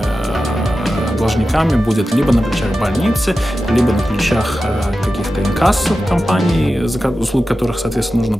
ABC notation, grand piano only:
X:1
M:4/4
L:1/16
Q:1/4=144
K:Gm
V:1 name="Grand piano"
d2 z d2 z d2 z d2 z ^f3 z | d3 z d2 z c2 z d2 z d2 z | d2 z d2 z d2 z d2 z ^f3 z | d3 z d2 z c2 z B2 z A2 z |
d2 z d2 z d2 z d2 z ^f3 z |]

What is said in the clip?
э, должниками будет либо на плечах больницы, либо на плечах э, каких-то инкассов компаний, за услуг которых, соответственно, нужно